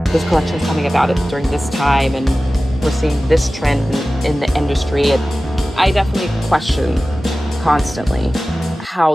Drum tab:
CC |x-------|--------|--------|--------|
HH |-xxxxxxx|xxxxxxxx|xxxxxxxx|xxxxxxxx|
SD |--o---o-|--o---o-|--o---o-|--o---o-|
BD |oo--oo--|oo--oo--|oo--oo--|oo--oo--|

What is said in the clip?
this collection is coming about it during this time and we're seeing this trend in, in the industry. I definitely question constantly how